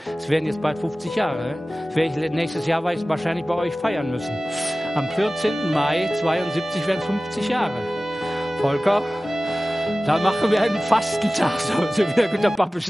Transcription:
0, 0, Header, 1, 3, 480
1, 0, Start_track
1, 0, Tempo, 627615
1, 44, Time_signature, 4, 2, 24, 8
1, 9603, End_track
2, 0, Start_track
2, 0, Title_t, "Fiddle"
2, 0, Program_c, 0, 110
2, 3215, Note_on_c, 0, 76, 79
2, 3902, Note_on_c, 0, 74, 84
2, 3913, Note_off_c, 0, 76, 0
2, 4383, Note_on_c, 0, 76, 80
2, 4394, Note_off_c, 0, 74, 0
2, 4880, Note_on_c, 0, 74, 78
2, 4892, Note_off_c, 0, 76, 0
2, 5364, Note_on_c, 0, 71, 72
2, 5376, Note_off_c, 0, 74, 0
2, 5638, Note_off_c, 0, 71, 0
2, 5642, Note_on_c, 0, 71, 84
2, 7040, Note_off_c, 0, 71, 0
2, 7071, Note_on_c, 0, 76, 97
2, 7705, Note_off_c, 0, 76, 0
2, 7747, Note_on_c, 0, 74, 95
2, 8220, Note_on_c, 0, 76, 92
2, 8232, Note_off_c, 0, 74, 0
2, 8724, Note_on_c, 0, 74, 92
2, 8735, Note_off_c, 0, 76, 0
2, 9182, Note_on_c, 0, 76, 86
2, 9194, Note_off_c, 0, 74, 0
2, 9463, Note_off_c, 0, 76, 0
2, 9472, Note_on_c, 0, 80, 109
2, 9603, Note_off_c, 0, 80, 0
2, 9603, End_track
3, 0, Start_track
3, 0, Title_t, "Steel-string acoustic guitar"
3, 0, Program_c, 1, 25
3, 44, Note_on_c, 1, 40, 57
3, 48, Note_on_c, 1, 68, 54
3, 342, Note_on_c, 1, 56, 46
3, 524, Note_off_c, 1, 40, 0
3, 527, Note_on_c, 1, 40, 57
3, 814, Note_off_c, 1, 68, 0
3, 817, Note_on_c, 1, 71, 48
3, 993, Note_off_c, 1, 40, 0
3, 996, Note_on_c, 1, 40, 63
3, 1001, Note_on_c, 1, 62, 52
3, 1295, Note_off_c, 1, 71, 0
3, 1299, Note_on_c, 1, 66, 48
3, 1483, Note_off_c, 1, 40, 0
3, 1486, Note_on_c, 1, 40, 60
3, 1778, Note_off_c, 1, 62, 0
3, 1781, Note_on_c, 1, 62, 51
3, 1946, Note_off_c, 1, 40, 0
3, 1949, Note_off_c, 1, 66, 0
3, 1949, Note_on_c, 1, 40, 60
3, 1954, Note_on_c, 1, 68, 55
3, 1972, Note_off_c, 1, 62, 0
3, 2252, Note_off_c, 1, 56, 0
3, 2255, Note_on_c, 1, 56, 51
3, 2425, Note_off_c, 1, 40, 0
3, 2435, Note_on_c, 1, 40, 58
3, 2731, Note_off_c, 1, 68, 0
3, 2734, Note_on_c, 1, 71, 52
3, 2919, Note_off_c, 1, 40, 0
3, 2927, Note_on_c, 1, 40, 67
3, 2933, Note_on_c, 1, 62, 57
3, 3212, Note_off_c, 1, 71, 0
3, 3215, Note_on_c, 1, 66, 49
3, 3393, Note_off_c, 1, 40, 0
3, 3402, Note_on_c, 1, 40, 59
3, 3694, Note_off_c, 1, 62, 0
3, 3703, Note_on_c, 1, 62, 52
3, 3868, Note_off_c, 1, 66, 0
3, 3869, Note_off_c, 1, 56, 0
3, 3872, Note_off_c, 1, 62, 0
3, 3878, Note_off_c, 1, 40, 0
3, 3887, Note_on_c, 1, 40, 62
3, 4186, Note_on_c, 1, 62, 50
3, 4374, Note_off_c, 1, 40, 0
3, 4377, Note_on_c, 1, 40, 64
3, 4668, Note_on_c, 1, 68, 58
3, 4847, Note_off_c, 1, 40, 0
3, 4850, Note_on_c, 1, 40, 71
3, 5132, Note_off_c, 1, 62, 0
3, 5135, Note_on_c, 1, 62, 53
3, 5315, Note_off_c, 1, 40, 0
3, 5318, Note_on_c, 1, 40, 68
3, 5629, Note_on_c, 1, 56, 54
3, 5792, Note_off_c, 1, 40, 0
3, 5795, Note_on_c, 1, 40, 64
3, 5818, Note_off_c, 1, 62, 0
3, 6088, Note_on_c, 1, 62, 53
3, 6111, Note_off_c, 1, 56, 0
3, 6111, Note_off_c, 1, 68, 0
3, 6275, Note_off_c, 1, 40, 0
3, 6278, Note_on_c, 1, 40, 66
3, 6572, Note_on_c, 1, 68, 61
3, 6762, Note_off_c, 1, 40, 0
3, 6765, Note_on_c, 1, 40, 71
3, 7065, Note_off_c, 1, 62, 0
3, 7068, Note_on_c, 1, 62, 55
3, 7242, Note_off_c, 1, 40, 0
3, 7245, Note_on_c, 1, 40, 67
3, 7544, Note_on_c, 1, 56, 59
3, 7727, Note_off_c, 1, 40, 0
3, 7730, Note_on_c, 1, 40, 69
3, 7753, Note_off_c, 1, 62, 0
3, 8021, Note_on_c, 1, 62, 55
3, 8044, Note_off_c, 1, 56, 0
3, 8044, Note_off_c, 1, 68, 0
3, 8215, Note_off_c, 1, 40, 0
3, 8218, Note_on_c, 1, 40, 68
3, 8507, Note_on_c, 1, 68, 62
3, 8689, Note_off_c, 1, 40, 0
3, 8692, Note_on_c, 1, 40, 77
3, 8974, Note_off_c, 1, 62, 0
3, 8984, Note_on_c, 1, 62, 56
3, 9165, Note_off_c, 1, 40, 0
3, 9174, Note_on_c, 1, 40, 68
3, 9463, Note_on_c, 1, 56, 53
3, 9603, Note_off_c, 1, 40, 0
3, 9603, Note_off_c, 1, 56, 0
3, 9603, Note_off_c, 1, 62, 0
3, 9603, Note_off_c, 1, 68, 0
3, 9603, End_track
0, 0, End_of_file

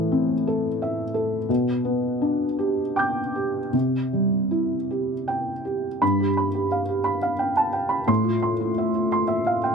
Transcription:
0, 0, Header, 1, 2, 480
1, 0, Start_track
1, 0, Tempo, 697674
1, 1024, Time_signature, 6, 3, 24, 8
1, 1520, Tempo, 761421
1, 3920, Tempo, 688863
1, 6515, End_track
2, 0, Start_track
2, 0, Title_t, "Felt piano"
2, 0, Program_c, 0, 0
2, 0, Control_c, 0, 64, 127
2, 0, Note_on_c, 0, 45, 59
2, 0, Note_on_c, 0, 52, 46
2, 0, Note_on_c, 0, 69, 51
2, 79, Note_on_c, 0, 60, 49
2, 227, Note_off_c, 0, 52, 0
2, 326, Note_off_c, 0, 69, 0
2, 326, Note_on_c, 0, 69, 53
2, 460, Note_off_c, 0, 60, 0
2, 564, Note_on_c, 0, 76, 50
2, 699, Note_off_c, 0, 69, 0
2, 786, Note_on_c, 0, 69, 49
2, 934, Note_off_c, 0, 76, 0
2, 1001, Note_off_c, 0, 45, 0
2, 1023, Note_off_c, 0, 69, 0
2, 1025, Note_on_c, 0, 47, 57
2, 1038, Control_c, 0, 64, 0
2, 1142, Control_c, 0, 64, 127
2, 1271, Note_on_c, 0, 59, 46
2, 1523, Note_on_c, 0, 62, 40
2, 1662, Note_off_c, 0, 59, 0
2, 1757, Note_on_c, 0, 67, 44
2, 1898, Note_off_c, 0, 62, 0
2, 1994, Note_on_c, 0, 79, 56
2, 1995, Note_on_c, 0, 86, 33
2, 2013, Note_on_c, 0, 91, 32
2, 2138, Note_off_c, 0, 67, 0
2, 2240, Note_on_c, 0, 67, 39
2, 2383, Note_off_c, 0, 79, 0
2, 2457, Note_off_c, 0, 47, 0
2, 2458, Note_off_c, 0, 86, 0
2, 2467, Note_off_c, 0, 91, 0
2, 2478, Note_on_c, 0, 48, 46
2, 2485, Note_off_c, 0, 67, 0
2, 2495, Control_c, 0, 64, 0
2, 2612, Control_c, 0, 64, 127
2, 2732, Note_on_c, 0, 55, 38
2, 2970, Note_on_c, 0, 64, 35
2, 3120, Note_off_c, 0, 55, 0
2, 3219, Note_on_c, 0, 67, 40
2, 3356, Note_off_c, 0, 64, 0
2, 3454, Note_on_c, 0, 79, 51
2, 3598, Note_off_c, 0, 67, 0
2, 3688, Note_on_c, 0, 67, 34
2, 3830, Note_off_c, 0, 79, 0
2, 3893, Note_off_c, 0, 48, 0
2, 3918, Note_off_c, 0, 67, 0
2, 3920, Note_on_c, 0, 83, 61
2, 3921, Note_on_c, 0, 43, 50
2, 3932, Control_c, 0, 64, 0
2, 4047, Note_on_c, 0, 67, 37
2, 4056, Control_c, 0, 64, 127
2, 4117, Note_off_c, 0, 83, 0
2, 4168, Note_on_c, 0, 83, 47
2, 4242, Note_off_c, 0, 67, 0
2, 4284, Note_on_c, 0, 67, 41
2, 4363, Note_off_c, 0, 83, 0
2, 4408, Note_on_c, 0, 77, 42
2, 4480, Note_off_c, 0, 67, 0
2, 4526, Note_on_c, 0, 67, 42
2, 4601, Note_off_c, 0, 77, 0
2, 4635, Note_on_c, 0, 83, 49
2, 4720, Note_off_c, 0, 67, 0
2, 4761, Note_on_c, 0, 77, 45
2, 4834, Note_off_c, 0, 83, 0
2, 4878, Note_on_c, 0, 79, 47
2, 4957, Note_off_c, 0, 77, 0
2, 5002, Note_on_c, 0, 81, 41
2, 5073, Note_off_c, 0, 79, 0
2, 5113, Note_on_c, 0, 79, 48
2, 5123, Note_off_c, 0, 81, 0
2, 5225, Note_on_c, 0, 83, 46
2, 5309, Note_off_c, 0, 79, 0
2, 5336, Note_off_c, 0, 43, 0
2, 5353, Note_off_c, 0, 83, 0
2, 5356, Note_on_c, 0, 45, 57
2, 5356, Note_on_c, 0, 84, 65
2, 5375, Control_c, 0, 64, 0
2, 5469, Note_on_c, 0, 65, 42
2, 5489, Control_c, 0, 64, 127
2, 5551, Note_off_c, 0, 84, 0
2, 5598, Note_on_c, 0, 84, 47
2, 5669, Note_off_c, 0, 65, 0
2, 5723, Note_on_c, 0, 65, 44
2, 5795, Note_off_c, 0, 84, 0
2, 5845, Note_on_c, 0, 76, 44
2, 5919, Note_off_c, 0, 65, 0
2, 5963, Note_on_c, 0, 65, 45
2, 6040, Note_off_c, 0, 76, 0
2, 6084, Note_on_c, 0, 84, 54
2, 6158, Note_off_c, 0, 65, 0
2, 6191, Note_on_c, 0, 76, 54
2, 6276, Note_off_c, 0, 84, 0
2, 6324, Note_on_c, 0, 77, 51
2, 6387, Note_off_c, 0, 76, 0
2, 6443, Note_on_c, 0, 79, 48
2, 6511, Note_off_c, 0, 77, 0
2, 6515, Note_off_c, 0, 45, 0
2, 6515, Note_off_c, 0, 79, 0
2, 6515, End_track
0, 0, End_of_file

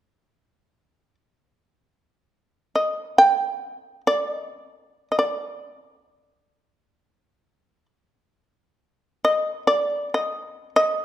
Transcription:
0, 0, Header, 1, 2, 480
1, 0, Start_track
1, 0, Tempo, 500000
1, 10602, End_track
2, 0, Start_track
2, 0, Title_t, "Shamisen"
2, 0, Program_c, 0, 106
2, 0, Note_on_c, 0, 74, 41
2, 1100, Note_off_c, 0, 74, 0
2, 2645, Note_on_c, 0, 75, 44
2, 3040, Note_off_c, 0, 75, 0
2, 3056, Note_on_c, 0, 79, 62
2, 3594, Note_off_c, 0, 79, 0
2, 3594, Note_on_c, 0, 75, 62
2, 3846, Note_off_c, 0, 75, 0
2, 3910, Note_on_c, 0, 74, 58
2, 4140, Note_off_c, 0, 74, 0
2, 4140, Note_on_c, 0, 75, 58
2, 4874, Note_off_c, 0, 75, 0
2, 4912, Note_on_c, 0, 75, 35
2, 4975, Note_off_c, 0, 75, 0
2, 4979, Note_on_c, 0, 74, 51
2, 7542, Note_off_c, 0, 74, 0
2, 8876, Note_on_c, 0, 75, 62
2, 9239, Note_off_c, 0, 75, 0
2, 9286, Note_on_c, 0, 74, 59
2, 9683, Note_off_c, 0, 74, 0
2, 9737, Note_on_c, 0, 75, 58
2, 10263, Note_off_c, 0, 75, 0
2, 10332, Note_on_c, 0, 75, 60
2, 10602, Note_off_c, 0, 75, 0
2, 10602, End_track
0, 0, End_of_file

